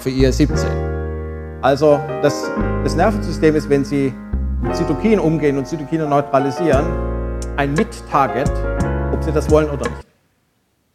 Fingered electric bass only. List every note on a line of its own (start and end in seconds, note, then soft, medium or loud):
0.00 0.15 A#1 medium
0.19 0.50 A#1 medium
0.54 2.62 D#2 medium
2.60 4.28 G#1 medium
4.33 4.67 C2 medium
4.67 6.70 F1 medium
6.74 8.42 A#1 medium
8.46 8.77 G#1 medium
8.81 10.02 C#2 medium